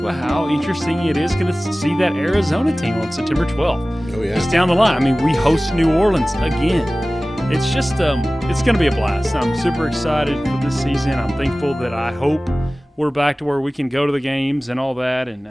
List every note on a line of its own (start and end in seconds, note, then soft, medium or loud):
0.00 0.28 F2 medium
0.00 0.12 F3 medium
0.00 0.22 F4 loud
0.00 0.20 F6 medium
0.13 0.29 C4 medium
0.22 0.28 D#4 medium
0.29 1.29 F2 medium
0.29 0.62 F3 medium
0.29 0.62 D4 loud
0.29 0.63 D4 medium
0.29 0.61 D6 medium
0.45 0.62 C4 medium
0.63 0.80 F3 medium
0.63 0.81 D4 medium
0.63 0.82 D6 medium
0.80 0.97 C4 medium
0.80 0.96 F4 medium
0.80 1.13 F4 medium
0.80 0.86 G6 medium
0.85 1.16 F6 medium
0.97 1.14 F3 medium
0.97 1.13 F4 medium
1.14 1.31 C4 medium
1.14 1.30 G4 medium
1.14 1.29 G4 loud
1.14 1.32 G6 medium
1.30 2.31 G2 medium
1.30 1.46 G3 medium
1.30 1.62 F4 loud
1.30 1.41 F4 medium
1.30 1.63 F6 medium
1.42 1.51 F4 medium
1.47 1.63 G3 medium
1.53 1.64 F4 medium
1.64 1.80 G3 medium
1.64 1.70 D#4 medium
1.64 1.81 D#4 medium
1.64 1.83 D#6 medium
1.81 1.96 G3 medium
1.81 2.27 D4 medium
1.81 2.30 D4 medium
1.81 2.34 D6 medium
1.97 2.14 G3 medium
2.15 2.32 G3 medium
2.28 2.32 D4 medium
2.32 3.32 F2 medium
2.32 2.47 F3 medium
2.32 2.50 C4 loud
2.32 2.48 C4 medium
2.32 2.50 C6 medium
2.48 2.65 F3 medium
2.48 2.65 C4 medium
2.48 2.67 C4 medium
2.66 2.82 F3 medium
2.66 2.84 C4 medium
2.66 2.85 C4 medium
2.77 2.85 G6 medium
2.84 2.99 F3 medium
2.84 2.99 F4 medium
2.84 3.01 F4 loud
2.84 3.12 F6 medium
3.00 3.16 F3 medium
3.00 3.17 F4 medium
3.12 3.18 F6 medium
3.17 3.34 F3 medium
3.17 3.34 D#4 medium
3.17 3.33 D#6 medium
3.34 4.34 A#1 medium
3.34 3.51 A#3 medium
3.34 3.98 D4 medium
3.34 3.99 D4 medium
3.34 3.98 D6 medium
3.52 3.66 A#3 medium
3.68 3.84 A#3 medium
3.85 4.00 A#3 medium
4.02 4.18 A#3 medium
4.19 4.35 A#3 medium
4.35 5.35 F1 medium
4.35 5.34 F3 medium
4.35 4.51 C4 medium
4.35 4.51 C4 loud
4.35 4.52 C6 medium
4.52 4.68 E4 medium
4.52 4.68 E4 loud
4.52 4.69 E6 medium
4.68 4.83 F4 medium
4.68 4.85 F4 medium
4.68 4.84 A4 soft
4.68 4.85 C5 medium
4.68 4.88 F6 medium
4.85 5.18 F4 medium
4.85 5.01 G4 loud
4.85 5.02 G4 medium
4.85 5.18 A4 medium
4.85 5.18 C5 medium
4.85 5.06 G6 medium
5.01 5.18 F4 loud
5.01 5.19 F4 medium
5.01 5.21 F6 medium
5.19 5.36 F4 medium
5.19 5.33 A4 loud
5.19 5.36 A4 soft
5.19 5.36 A4 medium
5.19 5.37 C5 medium
5.19 5.39 A6 loud
5.34 6.37 G1 medium
5.34 6.36 G3 medium
5.34 5.50 A#4 loud
5.34 5.53 A#4 loud
5.34 5.55 A#6 loud
5.50 5.68 G4 loud
5.50 5.70 G4 medium
5.50 5.72 G6 medium
5.68 5.87 F4 medium
5.68 5.88 F4 medium
5.68 5.85 G4 medium
5.68 5.86 A#4 soft
5.68 5.86 D5 medium
5.68 5.88 F6 medium
5.84 6.21 E4 loud
5.84 6.18 G4 medium
5.84 6.19 A#4 medium
5.84 6.19 D5 medium
5.84 6.20 E6 medium
5.88 6.20 E4 medium
6.16 6.37 G4 medium
6.16 6.34 A4 loud
6.16 6.37 A#4 soft
6.21 6.38 A4 medium
6.21 6.38 D5 medium
6.21 6.39 A6 medium
6.34 7.37 A#3 medium
6.34 6.51 G4 loud
6.34 6.54 G4 loud
6.34 6.56 G6 loud
6.38 7.38 A#1 medium
6.51 6.69 F4 loud
6.51 6.71 F4 medium
6.51 6.74 F6 medium
6.69 6.87 F4 medium
6.69 6.87 A4 loud
6.69 6.89 A4 medium
6.69 6.88 A#4 soft
6.69 6.88 D5 medium
6.69 6.91 A6 medium
6.87 7.21 F4 medium
6.87 7.02 G4 loud
6.87 7.04 G4 medium
6.87 7.21 A#4 medium
6.87 7.21 D5 medium
6.87 7.07 G6 medium
7.02 7.20 F4 loud
7.02 7.21 F4 medium
7.02 7.24 F6 medium
7.21 7.37 D4 medium
7.21 7.40 D4 medium
7.21 7.39 F4 medium
7.21 7.39 A#4 medium
7.21 7.40 D5 medium
7.21 7.41 D6 medium
7.38 8.39 C2 medium
7.38 8.38 C4 medium
7.38 7.54 E4 loud
7.38 7.55 E4 medium
7.38 7.58 E6 medium
7.54 7.71 G4 loud
7.54 7.72 G4 medium
7.54 7.75 G6 medium
7.72 7.90 F4 medium
7.72 7.91 F4 medium
7.72 7.89 G4 soft
7.72 7.90 C5 soft
7.72 7.90 E5 medium
7.72 7.92 F6 medium
7.90 8.23 G4 loud
7.90 8.24 G4 medium
7.90 8.23 G4 medium
7.90 8.24 C5 soft
7.90 8.24 E5 medium
7.90 8.24 G6 medium
8.23 8.42 E4 medium
8.23 8.41 E4 medium
8.23 8.58 G4 medium
8.23 8.58 C5 soft
8.23 8.58 E5 medium
8.23 8.43 E6 medium
8.41 9.41 C2 medium
8.41 9.41 G3 medium
8.41 8.57 C4 medium
8.41 8.58 C4 loud
8.41 8.77 C6 medium
8.57 8.74 E4 medium
8.75 8.91 F4 medium
8.75 8.93 F4 medium
8.75 8.90 G4 medium
8.75 8.90 C5 soft
8.75 8.91 E5 medium
8.75 8.94 F6 medium
8.91 9.07 G4 loud
8.91 9.24 G4 medium
8.91 9.09 G4 medium
8.91 9.24 C5 medium
8.91 9.25 E5 medium
8.91 9.09 G6 medium
9.08 9.24 F4 medium
9.08 9.27 F4 medium
9.08 9.25 F6 medium
9.25 9.42 G4 medium
9.25 9.41 A4 loud
9.25 9.43 A4 medium
9.25 9.43 C5 medium
9.25 9.43 E5 medium
9.25 9.41 A6 medium
9.41 10.43 A#1 medium
9.41 10.42 A#3 medium
9.41 9.58 A#4 loud
9.41 9.59 A#4 medium
9.41 9.63 A#6 medium
9.58 9.75 G4 loud
9.58 9.76 G4 medium
9.58 9.78 G6 medium
9.74 9.92 F4 medium
9.74 10.09 F4 medium
9.74 9.94 F4 medium
9.74 9.92 A#4 soft
9.74 9.93 D5 medium
9.74 9.95 F6 medium
9.92 10.26 F3 medium
9.92 10.26 E4 loud
9.92 10.26 E4 medium
9.92 10.26 A#4 medium
9.92 10.27 D5 medium
9.92 10.30 E6 medium
10.27 10.45 D4 medium
10.27 10.46 D4 medium
10.27 10.44 F4 medium
10.27 10.44 A#4 medium
10.27 10.44 D5 medium
10.27 10.45 D6 medium
10.44 11.44 C2 medium
10.44 11.43 C4 medium
10.44 10.62 C4 loud
10.44 10.61 C4 medium
10.44 10.61 C6 medium
10.61 10.75 E4 medium
10.61 10.78 E4 medium
10.61 10.77 E6 medium
10.75 10.96 F4 medium
10.75 10.95 F4 medium
10.75 10.79 G4 medium
10.75 10.93 G4 medium
10.75 10.93 C5 soft
10.75 10.93 E5 medium
10.94 11.26 G4 medium
10.94 11.12 G4 loud
10.94 11.11 G4 medium
10.94 11.27 C5 medium
10.94 11.28 E5 medium
10.94 11.14 G6 medium
11.12 11.28 F4 medium
11.12 11.32 F6 medium
11.28 11.45 E4 medium
11.28 11.45 G4 medium
11.28 11.45 C5 soft
11.28 11.46 E5 medium
11.28 11.45 E6 medium
11.45 12.45 F2 medium
11.45 12.45 F3 medium
11.45 12.09 F4 medium
11.45 12.10 F6 medium
11.80 11.96 F4 medium
11.80 11.96 A4 soft
11.80 11.96 C5 medium
11.97 12.29 F4 medium
11.97 12.30 A4 medium
11.97 12.30 C5 medium
12.31 12.47 F4 soft
12.31 12.46 A4 soft
12.31 12.48 C5 medium
12.46 12.64 F1 loud
12.46 12.63 F2 medium
12.46 12.63 C3 medium
12.46 12.63 F3 medium
12.46 12.63 C4 medium
12.46 12.63 A4 medium
12.46 12.64 F5 medium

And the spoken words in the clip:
about how interesting it is going to see that Arizona team on September 12th. Oh yeah, just down the line. I mean, we host New Orleans again. It's just um, it's going to be a blast. I'm super excited for this season. I'm thankful that I hope we're back to where we can go to the games and all that, and uh,